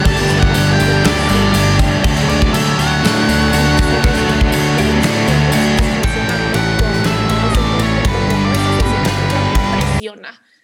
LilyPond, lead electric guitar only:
\new Staff \with { instrumentName = "Lead electric guitar" } { \time 4/4 \key a \mixolydian \tempo 4 = 120 \tuplet 3/2 { a''4 fis''8~ fis''8 g''4 } d''4. r8 | r8 d''8 e''8 fis''2~ fis''8~ | fis''2. r4 | g''4 fis''4 e''8. d''8. cis''8 |
b'8. d''8. b'8 b'4. r8 | }